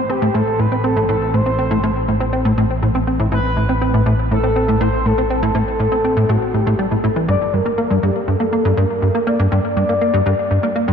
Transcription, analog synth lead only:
Already playing: C5
0.10 G4
0.35 A4
0.59 B4
0.84 A4
1.09 A4
1.34 C5
3.32 B4
4.32 A4
4.81 C5
5.06 A4
5.31 A4
6.29 F#4
6.54 G4
6.79 A4
7.28 D5
7.53 A#4
8.03 G4
8.27 A4
8.77 A#4
9.27 D5

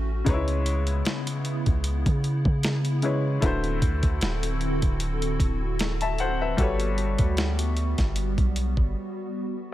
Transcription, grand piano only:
Already playing: A2 A3 F#4 B4 C#5
0.24 C#3 G#3 D#4
0.29 B4 C#5
0.34 E4
3.02 C#3 G#3 E4 B4 C#5
3.41 D3 A3 E4 F#4
3.45 B4 C5
6.02 E5 A5
6.20 C5 F#5
6.41 B4 E5
6.57 G3 F#4 A4
6.61 B4 C#5

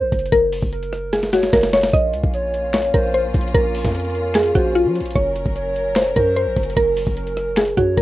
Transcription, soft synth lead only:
Already playing: C5
0.72 A#4
1.33 C#5
2.34 C#5
2.94 C5
3.94 A#4
4.55 C5
5.56 C#5
6.16 C5
7.16 A#4
7.78 C#5

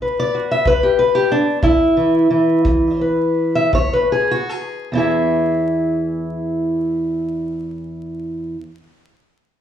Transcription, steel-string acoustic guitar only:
Already playing: D#4
0.02 B4
0.20 D5
0.35 F#4
0.51 E5
0.66 E2 B4
0.83 G4
0.99 B4
1.15 G4
1.32 D4
1.62 E3 E4
1.97 E3
2.30 E3
2.65 E2
3.01 B4
3.55 E5
3.73 E3 C#5
3.93 B4
4.12 G#4
4.31 F#4
4.49 G#4
4.92 E2 E3 E4
4.97 G#4 E5

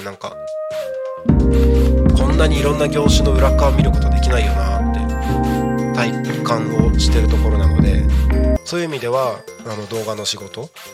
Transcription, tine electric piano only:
1.25 A#3 C4
1.31 D#4 G4
5.26 A#3 D4
5.31 D#4 A#4
8.28 A#3 C4 D#4 G4

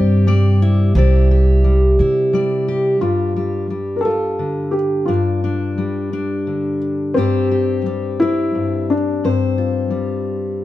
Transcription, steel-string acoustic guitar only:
Already playing: C3 G3 C4 G4 D5
0.27 G3 D5
0.62 E4
0.96 C3 E4 G4 D5
1.31 G4
1.64 G3
2.00 E4
2.33 G3 D5
2.68 G4
3.01 G2 G3
3.36 G3
3.70 G3
4.05 F4
4.39 D3
5.08 G2 D4
5.44 D4
5.78 G3
6.13 D4
6.47 D3
7.16 G2 G3 C4 G4 C5
7.51 G4
7.86 G3
8.22 C4
8.55 G2
9.24 G2 C5
9.58 F4
9.90 G3

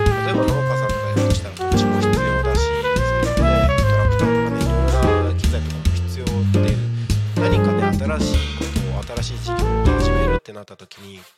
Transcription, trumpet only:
Already playing: G#4
0.11 G4
0.36 D#4
0.51 C5
1.59 F#4
1.75 G4
2.02 G#4
2.17 C5
2.43 G#4
2.57 A#4
2.84 B4
2.98 C5
3.26 D5
3.42 E5
3.68 C#5
3.83 C5
4.09 B4
4.25 A#4
4.51 C#4
4.66 E4
4.93 G4
5.07 G#4
7.40 A#4
7.56 G#4
7.82 G4
9.47 F4
9.63 A4
9.87 C5
10.01 C#5
10.28 B4

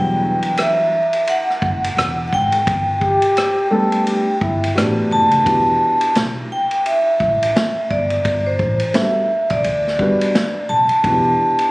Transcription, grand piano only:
Already playing: E3 F#3 G3 B3 D4
3.71 G3 A3 B3 D4 G4
4.75 A3 B3 D4 F#4 G4
5.45 B3 D4 E4 F#4 G4
8.94 G3 B3 D4 F#4 A4
9.98 G3 B3 D4 F#4 B4
11.03 B3 D4 E4 F#4
11.12 G4

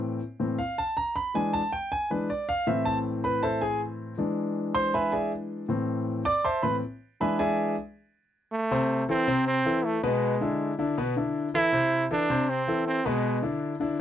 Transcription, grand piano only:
Already playing: A2 E3 C4
0.40 A2 E3 C4
0.59 F5
0.78 A5
0.97 A#5
1.16 B5
1.34 E3 G#3 D4 G#5
1.53 A5
1.72 G5
1.92 G#5
2.10 E3 G#3 D4 B4
2.30 D5
2.49 F5
2.67 A2 E3 C4 E5
2.85 A5
3.24 B4 B5
3.43 A4 C5 E5 A5
3.61 G#4 G#5
4.18 E3 G#3 D4
4.75 C5 C6
4.94 B4 E5 G#5 B5
5.12 G#4 D5 E5 G#5
5.69 A2 E3 C4
6.25 D5 D6
6.45 C5 E5 A5 C6
6.63 A2 E3 C4 B4 B5
7.20 E3 G#3 D4 B4 E5 G#5 B5
7.39 G#4 D5 E5 G#5
8.71 C3 C4 C5
9.08 E3 E4 A4
9.28 C3 C4 C5
9.65 E3 E4 A4
10.03 B2 B3 B4
10.41 D3 D4 E4
10.79 D3 D4 E4
10.98 B2 B3 B4
11.17 D3 D4 E4
11.54 E3 E4 A4
11.72 C3 C4 C5
12.11 E3 E4 A4
12.30 C3 C4 C5
12.67 E3 E4 A4
13.05 B2 B3 B4
13.42 D3 D4 E4
13.80 D3 D4 E4

